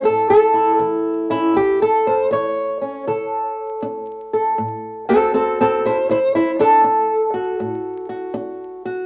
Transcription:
Already playing: A3
0.03 A2 A4
0.30 A4
0.54 E4
0.79 E3
1.30 C#4 E4
1.54 E2 G4
1.82 A4
2.07 C5
2.31 E3 C#5
2.81 C#4
3.07 D3 A4
3.82 D4
4.33 A4
4.58 A2
5.09 C4 F#4 A4
5.34 C4 A4
5.61 C4 A4
5.85 E4 C5
6.09 D3 E4 C5
6.35 E4 C5
6.59 D4 A4
6.84 D4
7.34 F#4
7.60 A2
8.09 F#4
8.34 D4
8.85 F#4

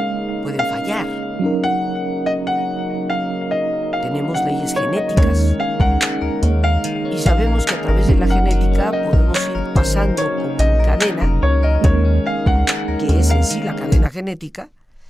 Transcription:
Already playing: C#3 G#3 A#3 C#4 D#4 A#4 F5
0.59 F5
1.39 F#3 C#4
1.44 D#4 A#4
1.64 F#5
2.26 D#5
2.47 F#5
3.10 F5
3.51 D#5
3.93 F5
4.34 F#5
4.76 C#5
4.97 D#5
5.14 D#2 D#3 G3 G#3 C#4 C#5, kick, closed hi-hat
5.19 G#3 D#4 A#4
5.38 C#4
5.59 G#4 F5
5.80 C#2 A#4 F#5, kick
6.01 G#4, clap, closed hi-hat
6.22 D#2 A#4
6.43 D#2 C#4, closed hi-hat
6.63 A#4 F5
6.84 D#3, closed hi-hat
7.05 C#4
7.26 A#1 G#4 F5, kick, closed hi-hat
7.47 A#4
7.67 G#4, clap, closed hi-hat
7.88 G#1 A#4
8.06 F#1 F#3 C#4, kick
8.10 D#4 A#4
8.30 A#4 F#5
8.51 F#3, closed hi-hat
8.72 C#4
8.93 D#4 D#5
9.13 A#1 A#4, kick
9.34 D#4 C#5, clap, closed hi-hat
9.55 G#1 A#4
9.76 G#1 C#4 C5, kick, closed hi-hat
9.96 A#4
10.17 F#3 C#5, closed hi-hat
10.38 C#4
10.59 A#1 D#4 D#5, closed hi-hat
10.80 A#4
11.00 D#4, clap, closed hi-hat
11.21 F1 A#4
11.42 C#2 C#4 C#5
11.63 A#4 D#5
11.81 D#2 C#3 D#3 G#3 C#4 C#5, kick, closed hi-hat
11.85 D#4 A#4
12.05 C#4
12.26 G#4 F5
12.46 C#2 A#4 F#5, kick
12.67 G#4, clap, closed hi-hat
12.88 D#2 A#4
13.09 D#2 C#4, closed hi-hat
13.30 A#4 F5
13.50 D#3, closed hi-hat
13.71 C#4
13.92 A#1 G#4, kick, closed hi-hat

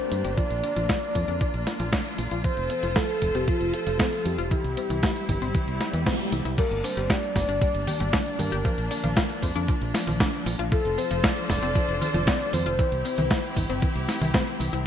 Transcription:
Already playing: A#3 D4 G4 C5
0.12 G2 G3, closed hi-hat
0.25 G1 G4, closed hi-hat
0.37 F3 F4 D5, kick, closed hi-hat
0.50 A#1, closed hi-hat
0.64 D4, closed hi-hat
0.76 A#1 F3, closed hi-hat
0.89 F4, kick, snare, closed hi-hat
1.02 closed hi-hat
1.15 F2 F3, kick, closed hi-hat
1.28 F2 D4, closed hi-hat
1.41 F3, kick, closed hi-hat
1.54 A#1, closed hi-hat
1.67 F4, snare, closed hi-hat
1.80 A#1 F3, closed hi-hat
1.93 D4, kick, snare, closed hi-hat
2.06 closed hi-hat
2.18 A#1 F3, closed hi-hat
2.31 A#1 F4, closed hi-hat
2.44 F3 A4 C5, kick, closed hi-hat
2.57 F1, closed hi-hat
2.70 C4, closed hi-hat
2.83 F1 F3, closed hi-hat
2.96 F4 A4, kick, snare, closed hi-hat
3.09 closed hi-hat
3.22 F1 F3, kick, closed hi-hat
3.35 F1 C4 G4, closed hi-hat
3.48 F3 F4, kick, closed hi-hat
3.61 F1, closed hi-hat
3.74 F4 A4, closed hi-hat
3.87 F1 F3, closed hi-hat
4.00 C4, kick, snare, closed hi-hat
4.13 closed hi-hat
4.25 F2 F3 G4, closed hi-hat
4.38 F1 F4, closed hi-hat
4.51 E3 G3 C4 E4, kick, closed hi-hat
4.64 C2, closed hi-hat
4.77 C4, closed hi-hat
4.90 C2 E3, closed hi-hat
5.03 E4, kick, snare, closed hi-hat
5.16 closed hi-hat
5.29 G1 E3, kick, closed hi-hat
5.42 G1 C4, closed hi-hat
5.55 E3, kick, closed hi-hat, swell
5.67 C2, closed hi-hat
5.81 E4, snare, closed hi-hat
5.93 E2 E3, closed hi-hat
6.06 C4, kick, snare, closed hi-hat
6.19 closed hi-hat
6.32 C2 E3, closed hi-hat
6.45 C2 E4, closed hi-hat
6.58 G3 A#3 D4 A#4, kick, closed hi-hat, crash, cabasa
6.71 G1, closed hi-hat, cabasa
6.84 D4 C5, open hi-hat, cabasa
6.97 G1 G3, closed hi-hat, cabasa
7.10 G4 D5, kick, snare, closed hi-hat, cabasa
7.23 closed hi-hat, cabasa
7.36 G1 G3 D5, kick, snare, open hi-hat, cabasa
7.49 G1 D4, closed hi-hat, cabasa
7.62 G3, kick, closed hi-hat, cabasa
7.74 G1, closed hi-hat, cabasa
7.87 G4, open hi-hat, high conga, cabasa
8.00 G1 G3, closed hi-hat, high conga, cabasa
8.13 D4, kick, snare, closed hi-hat, cabasa
8.26 closed hi-hat, cabasa
8.39 G2 G3 A#4, open hi-hat, high conga, cabasa
8.52 G1 G4, closed hi-hat, cabasa
8.65 F3, kick, closed hi-hat, cabasa
8.78 A#1, closed hi-hat, cabasa
8.91 D4, open hi-hat, cabasa
9.04 A#1 F3, closed hi-hat, high conga, cabasa
9.16 F4, kick, snare, closed hi-hat, cabasa
9.30 closed hi-hat, cabasa
9.43 F2 F3, kick, open hi-hat, cabasa
9.55 F2 D4, closed hi-hat, cabasa
9.68 F3, kick, closed hi-hat, cabasa
9.81 A#1, closed hi-hat, cabasa
9.94 F4, snare, open hi-hat, cabasa
10.07 A#1 F3, open hi-hat, high conga, cabasa
10.20 D4, kick, snare, closed hi-hat, cabasa
10.33 closed hi-hat, cabasa
10.46 A#1 F3, open hi-hat, cabasa
10.59 A#1 F4, closed hi-hat, cabasa
10.72 F3 F4 A4 C5, kick, closed hi-hat, cabasa
10.85 F1, closed hi-hat, cabasa
10.98 C4 C5, open hi-hat, cabasa
11.11 F1 F3, closed hi-hat, cabasa
11.24 F4 D5, kick, snare, closed hi-hat, cabasa
11.37 closed hi-hat, cabasa
11.50 F1 F3 D5, kick, snare, open hi-hat, cabasa
11.62 F1 C4, closed hi-hat, cabasa
11.75 F3, kick, closed hi-hat, cabasa
11.88 F1, closed hi-hat, cabasa
12.01 F4, open hi-hat, high conga, cabasa
12.14 F1 F3, closed hi-hat, high conga, cabasa
12.27 C4, kick, snare, closed hi-hat, cabasa
12.40 closed hi-hat, cabasa
12.53 F2 F3 C5, open hi-hat, high conga, cabasa
12.66 F1 F4, closed hi-hat, cabasa
12.79 E3 C4 E4 G4, kick, closed hi-hat, cabasa
12.92 C2, closed hi-hat, cabasa
13.05 C4, open hi-hat, cabasa
13.18 C2 E3, closed hi-hat, high conga, cabasa
13.31 E4, kick, snare, closed hi-hat, cabasa
13.44 closed hi-hat, cabasa
13.57 G1 E3, kick, open hi-hat, cabasa
13.70 G1 C4, closed hi-hat, cabasa
13.82 E3, kick, closed hi-hat, cabasa
13.95 C2, closed hi-hat, cabasa
14.09 E4, snare, open hi-hat, cabasa
14.21 C2 E3, open hi-hat, high conga, cabasa
14.34 C4, kick, snare, closed hi-hat, cabasa
14.47 closed hi-hat, cabasa
14.60 C2 E3, open hi-hat, cabasa
14.73 C2 E4, closed hi-hat, cabasa

